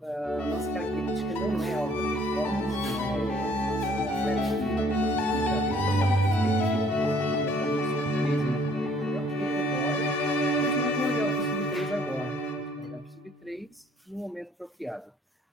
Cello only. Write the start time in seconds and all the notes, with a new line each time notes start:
0.24 D2
0.80 D2
1.35 D2
1.91 D2
2.46 C#2
3.01 C#2
3.55 C#2
4.10 C#2
4.64 D2
5.20 D2
5.75 G2
6.31 A2
6.91 D3
7.50 D3
8.09 D3
8.69 D3
9.31 D3